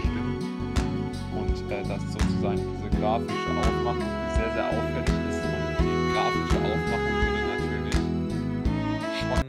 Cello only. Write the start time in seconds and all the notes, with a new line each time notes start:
0.06 B3
0.41 B3
3.29 F#4
4.01 E4
5.09 E4
5.80 F#4
6.52 G#4
7.95 G#3
8.30 B3
8.66 D#4
9.03 E4